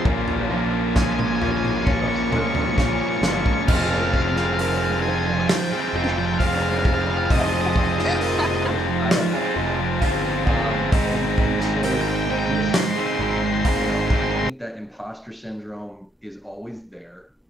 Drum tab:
CC |----------------|x---------------|----------------|----------------|
HH |----------------|----o---o---o---|o---o---o---o---|o---o---o---o---|
SD |----o-------o-o-|---o----o-------|---o----o-------|---o----o-------|
T2 |-----o-o--o-----|----------------|----------------|----------------|
FT |oo----o-o-oo----|----------------|----------------|----------------|
BD |o---o---o---o--o|o-o---------o-o-|o-o---------o-o-|o-o---------o-o-|